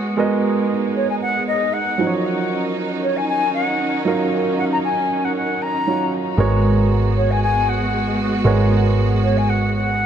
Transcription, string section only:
0.00 1.95 G#3 medium
0.00 1.95 B3 medium
0.00 0.15 F#4 medium
0.17 6.34 D#4 medium
1.98 6.34 D#3 medium
1.98 6.34 C#4 medium
6.38 10.06 G#3 medium
6.38 10.06 B3 medium
6.38 10.06 F#4 medium

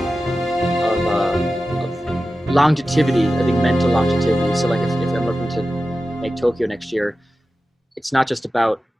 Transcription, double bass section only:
0.26 0.34 F1 medium
0.61 0.69 F1 medium
0.97 1.05 F1 medium
1.33 1.41 F1 medium
1.69 1.77 F1 medium
2.07 2.15 F1 medium
2.47 2.55 F1 medium
2.86 6.21 F1 medium

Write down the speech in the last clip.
of uh, of longevity. I think mental longevity. So like if if I'm looking to make Tokyo next year, it's not just about